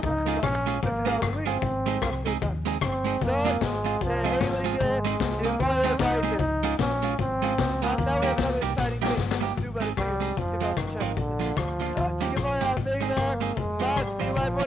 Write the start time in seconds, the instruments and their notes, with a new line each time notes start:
0.03 fingered electric bass C#2, trombone D#4, kick, closed hi-hat
0.26 clean electric guitar G#3 C#4 F4 G#4, closed hi-hat
0.42 fingered electric bass A#1, trombone C#4, muted clean electric guitar stroke, kick, cross-stick, closed hi-hat
0.66 clean electric guitar G#3 C#4 F4 G#4, closed hi-hat
0.83 fingered electric bass G#1, trombone A#3, kick, closed hi-hat
1.05 clean electric guitar G#3 C#4 F4 G#4, closed hi-hat
1.22 fingered electric bass G1, kick, cross-stick, closed hi-hat
1.46 clean electric guitar G#3 C#4 F4 G#4, trombone C4, closed hi-hat
1.62 fingered electric bass G#1, kick, closed hi-hat
1.86 clean electric guitar G#3 C4 D#4 G#4, closed hi-hat
2.02 fingered electric bass C2, muted clean electric guitar stroke, kick, cross-stick, closed hi-hat
2.26 clean electric guitar G#3 C4 D#4 G#4, closed hi-hat
2.42 fingered electric bass D#2, kick, closed hi-hat
2.66 clean electric guitar G#3 C4 D#4 G#4, closed hi-hat
2.81 fingered electric bass G1, trombone C4, kick, cross-stick, closed hi-hat
3.05 clean electric guitar G#3 C4 D#4 G#4, closed hi-hat
3.22 fingered electric bass F1, trombone A#3, kick, closed hi-hat
3.45 clean electric guitar G#3 C4 F4 G#4, closed hi-hat
3.61 fingered electric bass G#1, trombone G#3, muted clean electric guitar stroke, kick, snare, closed hi-hat
3.85 clean electric guitar G#3 C4 F4 G#4, closed hi-hat
4.01 fingered electric bass C2, trombone F3, kick, closed hi-hat
4.24 clean electric guitar G#3 C4 F4 G#4, closed hi-hat
4.41 fingered electric bass G#1, trombone F3, kick, snare, closed hi-hat
4.64 clean electric guitar G#3 C4 F4 G#4, closed hi-hat
4.80 fingered electric bass G#1, trombone G#3, kick, closed hi-hat
5.04 clean electric guitar G#3 C4 D#4 G#4, closed hi-hat
5.20 fingered electric bass C2, muted clean electric guitar stroke, kick, snare, closed hi-hat
5.44 clean electric guitar G#3 C4 D#4 G#4, trombone A#3, closed hi-hat
5.60 fingered electric bass D#2, trombone C4, kick, closed hi-hat
5.83 clean electric guitar G#3 C4 D#4 G#4, closed hi-hat
5.99 fingered electric bass C2, trombone D#4, kick, snare, closed hi-hat
6.23 clean electric guitar G#3 C4 D#4 G#4, closed hi-hat
6.39 fingered electric bass C#2, trombone D#4, kick, closed hi-hat
6.63 clean electric guitar G#3 C#4 F4 G#4, closed hi-hat
6.79 fingered electric bass A#1, trombone C#4, muted clean electric guitar stroke, kick, snare, closed hi-hat
7.02 clean electric guitar G#3 C#4 F4 G#4, closed hi-hat
7.18 fingered electric bass G#1, trombone C4, kick, closed hi-hat
7.42 clean electric guitar G#3 C#4 F4 G#4, closed hi-hat
7.58 fingered electric bass C#2, kick, snare, closed hi-hat
7.82 clean electric guitar G#3 C#4 F4 G#4, trombone A#3, closed hi-hat
7.98 fingered electric bass D#2, kick, closed hi-hat
8.22 clean electric guitar G3 A#3 D#4 G4, closed hi-hat
8.38 fingered electric bass C#2, muted clean electric guitar stroke, kick, snare, closed hi-hat
8.62 fingered electric bass C2, clean electric guitar G3 A#3 D#4 G4, closed hi-hat
8.78 fingered electric bass A#1, kick, snare
9.02 clean electric guitar G3 A#3 D#4 G4, snare
9.17 fingered electric bass G1, kick, snare
9.31 snare
9.41 clean electric guitar G3 A#3 D#4 G4
9.57 fingered electric bass G#1, kick, closed hi-hat
9.80 clean electric guitar G#3 C4 D#4 G#4, closed hi-hat
9.97 fingered electric bass C2, trombone G3, muted clean electric guitar stroke, kick, cross-stick, closed hi-hat
10.20 clean electric guitar G#3 C4 D#4 G#4, closed hi-hat
10.37 fingered electric bass F1, trombone F3, kick, closed hi-hat
10.61 clean electric guitar F3 G#3 C4 F4, closed hi-hat
10.77 fingered electric bass G1, trombone D#3, kick, cross-stick, closed hi-hat
11.00 fingered electric bass G#1, clean electric guitar F3 G#3 C4 F4, closed hi-hat
11.17 fingered electric bass A#1, trombone D3, kick, closed hi-hat
11.40 clean electric guitar F3 A#3 D4 F4, closed hi-hat
11.57 fingered electric bass D2, trombone F3, kick, cross-stick, closed hi-hat
11.80 clean electric guitar F3 A#3 D4 F4, closed hi-hat
11.97 fingered electric bass D#2, kick, closed hi-hat
12.21 clean electric guitar G3 A#3 D#4 G4, closed hi-hat
12.37 fingered electric bass A#1, kick, cross-stick, closed hi-hat
12.61 fingered electric bass G1, clean electric guitar G3 A#3 D#4 G4, closed hi-hat
12.77 fingered electric bass G#1, kick, closed hi-hat
13.01 clean electric guitar G#3 C4 D#4 G#4, closed hi-hat
13.17 fingered electric bass G1, trombone A#3, muted clean electric guitar stroke, kick, cross-stick, closed hi-hat
13.41 clean electric guitar G#3 C4 D#4 G#4, closed hi-hat
13.57 fingered electric bass F1, trombone G#3, kick, closed hi-hat
13.80 clean electric guitar F3 G#3 C4 F4, closed hi-hat
13.96 fingered electric bass G#1, trombone G3, kick, cross-stick, closed hi-hat
14.20 fingered electric bass G#1, clean electric guitar F3 G#3 C4 F4, closed hi-hat
14.37 fingered electric bass A#1, trombone F3, kick, closed hi-hat
14.59 clean electric guitar F3 A#3